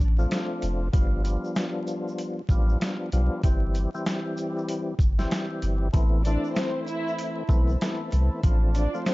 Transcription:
0.00 A1, shaker
0.18 F3 A3 C4 D4 F4, shaker
0.31 snare, closed hi-hat, shaker
0.62 F1, closed hi-hat, shaker
0.92 G1 F3 G3 B3 D4 F4, kick, closed hi-hat, shaker
1.23 F3 G3 B3 D4 F4, closed hi-hat, shaker
1.44 shaker
1.56 snare, closed hi-hat, shaker
1.87 shaker
2.08 shaker
2.18 closed hi-hat, shaker
2.49 A1 F3 G3 B3 D4 F4, kick, shaker
2.69 shaker
2.79 F3 G3 B3 D4, snare, closed hi-hat, shaker
3.12 B1 F3 G3 B3 D4 F4, closed hi-hat, shaker
3.43 G1 E3 G3 C4 E4 G4, kick, closed hi-hat, shaker
3.75 closed hi-hat, shaker
3.94 E3 G3 C4 E4 G4, shaker
4.06 E3 G3 C4 E4 G4, snare, closed hi-hat, shaker
4.37 shaker
4.58 shaker
4.69 closed hi-hat, shaker
4.99 G1, kick, shaker
5.19 E3 G3 C4 E4 G4, snare, shaker
5.31 snare, closed hi-hat, shaker
5.62 G1, closed hi-hat, shaker
5.92 A1 E3 A3 B3 C4 E4 C5 A5 B5, kick, closed hi-hat, shaker
6.25 E3 A3 C4 D4 E4 D5, closed hi-hat, shaker
6.44 shaker
6.55 C4 C5, snare, closed hi-hat, shaker
6.87 E4 E5, shaker
7.08 shaker
7.18 closed hi-hat, shaker
7.49 B1 E3 A3 B3 C4 E4, kick, shaker
7.69 shaker
7.81 E3 A3 B3 C4 E4, snare, closed hi-hat, shaker
8.11 C2 E3 A3 B3 C4 E4, closed hi-hat, shaker
8.43 A1 F3 A3 C4 D4 F4 D5 C6, kick, closed hi-hat, shaker
8.75 D4 D5, closed hi-hat, shaker
8.94 F3 A3 C4 D4 F4, shaker
9.05 F3 A3 C4 D4 F4 C5, snare, closed hi-hat, shaker

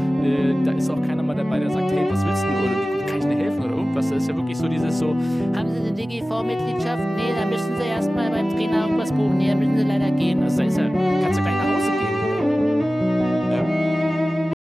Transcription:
Already playing: D3 C4
0.00 F#3
0.18 D4
0.38 F#3
0.78 D4
0.96 F#3 B3
1.16 D4
1.33 F#3 A3
1.53 D4
1.71 F#3 F#4
1.91 D4
2.10 G2 G4
2.28 G3
2.47 B3
2.65 G3
3.02 D3
3.20 B3 D4
3.39 G3
3.58 A2 C4
3.76 E3
3.96 A3
4.16 E3
4.38 B2 B3
4.59 E3
4.80 G3
4.99 E3
5.40 G3
5.59 E3
5.80 G3
6.00 B2
6.21 D#4
6.39 B3 F#4
6.59 D#3
6.78 E3
6.82 G4
6.98 G3
7.19 B3
7.38 G3
7.77 B3
7.96 G3 D4
8.16 B3
8.35 G3 E4
8.53 B3
8.72 G3
8.91 B3
9.10 D3 C4
9.28 F#3
9.47 D4
9.64 F#3
10.01 D4
10.20 F#3 B3
10.38 D4
10.56 F#3 A3
10.75 D4
10.93 F#3 F#4
11.10 D4
11.28 G2 G4
11.46 B3
11.63 D4
11.82 B3
12.02 A2
12.22 A3
12.40 C4 D4
12.60 A3
12.80 B2 D#4
13.01 F#3
13.20 B3
13.42 F#3
13.58 E3 G3 B3
13.64 D#4

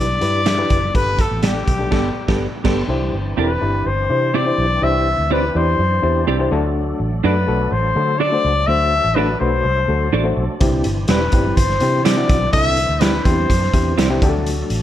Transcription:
Already playing: B1 G3 D4 E4 D5
0.21 G2 D4 E4 G4 B4, closed hi-hat
0.46 D4 G4 B4 E5, snare, closed hi-hat
0.57 D4 E4 G4 B4
0.70 F#1, kick, closed hi-hat
0.94 G1 A3 B3 D4 G4 A4 B4, kick, closed hi-hat
1.18 A4, kick, closed hi-hat
1.31 A1
1.43 B3 D4 G4 A4 D5, snare, closed hi-hat
1.67 B1, kick, closed hi-hat
1.79 D4 G4 A4 D5
1.91 G1 B3 D4 G4 A4 D5, kick, snare, crash
2.28 G1 B3 D4 G4 A4 B4 D5, kick, snare
2.64 G1 B3 D4 G4 A4 B4 D5, kick, snare, crash
2.88 C2 E3 C4 D4 E4 G4 C5
3.13 G1
3.37 E1 C4 D4 E4 G4 A4 B4 D5
3.61 G1 D4 E4 G4 B4
3.86 G1 C5
4.10 C3 D4 E4 G4 C5
4.34 C4 E4 G4 D5
4.45 D4 E4 G4 C5
4.58 B1
4.82 C2 D4 E4 G4 C5 E5
5.18 D2
5.30 C4 D4 E4 G4 B4 C5 D5
5.55 E2 D4 E4 G4 C5 D5
5.79 F#2
6.02 E2 D4 E4 G4 C5
6.27 C2 C4 E4 G4 D5
6.39 D4 E4 G4 C5
6.51 D2 F#3 A3 D4 F#4 A4
7.00 A1
7.24 F#2 A3 D4 F#4 A4 B4 D5
7.47 B1 A3 D4 F#4 A4
7.72 A1 C5
7.95 D3 A3 D4 F#4 A4
8.19 D4 F#4 A4 D5
8.32 A3 D4 F#4 C5
8.45 C#2
8.67 D2 A3 D4 F#4 C5 E5
9.04 A1
9.15 A3 D4 F#4 A4 B4 D5
9.40 B1 A3 D4 F#4 B4 C5
9.64 C2
9.88 D2 A3 D4 F#4 A4
10.12 A1 D4 F#4 A4 D5
10.24 A3 D4 F#4 C5
10.37 B1
10.60 C2 E3 C4 D4 E4 G4, kick, closed hi-hat
10.84 G1, closed hi-hat
11.08 E1 C4 D4 E4 G4 B4 D5, snare, closed hi-hat
11.32 G1 C4 D4 E4 G4, kick, closed hi-hat
11.56 G1 C5, kick, closed hi-hat
11.70 snare
11.80 C3 C4 D4 E4 G4, closed hi-hat
12.04 C4 E4 G4 D5, snare, closed hi-hat
12.17 C4 D4 E4 F#4
12.29 B1, kick, closed hi-hat
12.52 C2 C4 D4 E4 A4 E5, kick, closed hi-hat
12.77 closed hi-hat
12.89 D2
13.00 C4 D4 E4 G4 B4 D5, snare, closed hi-hat
13.14 snare
13.24 E2 C4 D4 E4 G4 C5, kick, closed hi-hat
13.50 F#2, kick, closed hi-hat
13.63 snare
13.73 E2 C4 D4 E4 G4, kick, closed hi-hat
13.98 C2 C4 E4 G4 D5, snare, closed hi-hat
14.09 C4 D4 E4 G4
14.21 D2 F#3 A3 D4 F#4 G4, kick, closed hi-hat
14.29 A4
14.46 closed hi-hat
14.70 A1, closed hi-hat

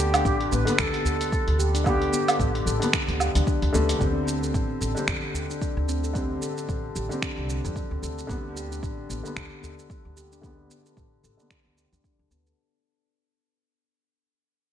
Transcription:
Already playing: D2 D3 G3 B3 G4
0.00 G4
0.14 D4, closed hi-hat, low woodblock, shaker
0.25 A1 D4, kick, shaker
0.41 closed hi-hat
0.52 A1 B3 B4, shaker
0.65 D3 G3 B3 A4, closed hi-hat, shaker
0.79 D2 A4, finger snap, kick, shaker
0.94 closed hi-hat
1.05 A4, udu, shaker
1.21 closed hi-hat, shaker
1.32 kick, shaker
1.48 D2, closed hi-hat
1.59 G4, shaker
1.74 D4, closed hi-hat, shaker
1.84 D3 G3 D4 G4, kick, low woodblock, shaker
1.88 B3
2.02 closed hi-hat
2.13 B3, shaker
2.28 A4, closed hi-hat, low woodblock, shaker
2.40 A1, kick, shaker
2.55 closed hi-hat
2.66 A1 A4, shaker
2.79 D3 G3, closed hi-hat, shaker
2.84 B3
2.93 finger snap, kick, shaker
3.08 D2, closed hi-hat
3.20 G4, low woodblock, shaker
3.35 D2 D4, closed hi-hat, udu, shaker
3.47 D4, kick, shaker
3.62 D2, closed hi-hat
3.73 D2 D3 G3 A3 B3, shaker
3.89 A4, closed hi-hat, shaker
3.99 D2 D3 G3 D4, kick, shaker
4.03 C4
4.28 C4, shaker
4.43 A4, shaker
4.54 A1, kick, shaker
4.81 A1 A4, shaker
4.95 D3 G3 C4, shaker
5.08 F2, finger snap, kick, shaker
5.34 G4, udu, shaker
5.50 D4, shaker
5.61 D4, kick, shaker
5.77 D2
5.88 C4, shaker
6.04 A4, shaker
6.13 D3 G3 C4, kick, shaker
6.42 A4, shaker
6.57 shaker
6.69 A1, kick, shaker
6.96 A1 G4, shaker
7.09 D3 G3 D4, shaker
7.13 C4
7.22 finger snap, kick, shaker
7.38 C2
7.49 C4, shaker
7.64 F2 A4, udu, shaker
7.76 kick, shaker
7.91 D2
8.03 D2 A4, shaker
8.18 shaker
8.27 D2 D3 G3 B3, kick, shaker
8.56 G4, shaker
8.72 D4, shaker
8.83 A1 D4, kick, shaker
9.09 A1 B3, shaker
9.23 D3 G3 B3 A4, shaker
9.36 D2, finger snap, kick, shaker
9.63 A4, udu, shaker
9.79 shaker
9.90 kick, shaker
10.05 D2
10.17 G4, shaker
10.32 D4, shaker
10.41 D3 G3 D4, kick, shaker
10.46 B3
10.70 B3, shaker
10.86 A4, shaker
10.97 A1, kick, shaker
11.24 A1 A4, shaker
11.37 D3 G3, shaker
11.41 B3
11.50 finger snap, kick, shaker
11.65 D2
11.77 G4, shaker
11.92 D2 D4, udu, shaker
12.04 D4, kick, shaker
12.19 D2
12.31 D2 B3, shaker
12.46 A4, shaker

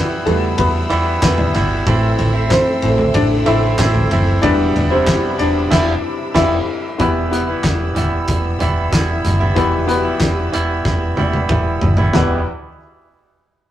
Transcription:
Already playing: E3 G3 B3 E4 B4 E5 B5 E6
0.26 E2 E3 G3 A3 B3 A4, ride
0.57 E2 B3 B4, kick, ride
0.90 E2 E3 G3 B3 E4, ride
1.22 E2 E3 G3 B3 E4 B4, kick, snare, clap, ride
1.38 floor tom
1.54 G1 E3 G3 B3 E4, snare, floor tom, ride
1.86 A1 A2 E3 A3 C4 E4 A4 C6, kick, ride
2.18 A1, floor tom, ride
2.34 A3 C4 E4
2.49 C4 C5, kick, snare, clap, ride
2.82 A1 E3 A3 C4, ride
2.98 floor tom
3.14 A1 D4 D5, kick, ride
3.46 A1 E3 A3 C4 E4 E5, ride
3.78 A1 E3 A3 C4 E4, kick, snare, clap, ride
3.94 floor tom
4.10 F#1 E3 A3 C4 E4, floor tom, ride
4.42 E1 E2 B2 E3 G3 B3 D4 E4 G4 B4 D5 B5, kick, ride
4.76 E1, floor tom, ride
4.90 C3 E3 G3 B3 E4 C5
5.07 kick, snare, clap, ride
5.38 E1 D4 D5, ride
5.71 E1 E3 G3 B3 E4 E5, kick, snare, crash
6.35 E1 E3 G3 B3 E4 E5, kick, snare, crash
6.98 E1 E2 B2 E3 G3 B3 E4 G4 B4 E5 B5 E6, kick, closed hi-hat
7.31 B3 E4 G4 B4, closed hi-hat
7.47 E3 G3 B3 E4
7.63 E1, kick, snare, clap, closed hi-hat
7.95 E1 E3 G3 B3 E4, closed hi-hat, floor tom
8.28 E1, kick, closed hi-hat
8.59 E1 E3 G3 B3 E4, closed hi-hat, floor tom
8.92 E1 E3 G3 B3 E4, kick, snare, clap, closed hi-hat
9.25 F#1, snare, closed hi-hat, floor tom
9.40 E3 G3 B3 E4, floor tom
9.55 E1 E2 B2 E3 G3 B3 E4 G4 B4, kick, closed hi-hat
9.87 B3 E4 F#4 B4, closed hi-hat
9.94 G4
10.04 E3 G3 B3 E4
10.20 E1, kick, snare, clap, closed hi-hat
10.52 E1 E3 G3 B3 E4, closed hi-hat
10.85 E1, kick, snare
11.17 E1 E3 G3 B3 E4, high tom
11.33 high tom
11.49 E1 E3 G3 B3 E4, kick, mid tom
11.81 F#1, floor tom
11.97 E3 G3 B3 E4, floor tom
12.12 E1 E2 B2 E3 G3 B3 E4 G4 B4 G5, snare, floor tom
12.16 B3 E4

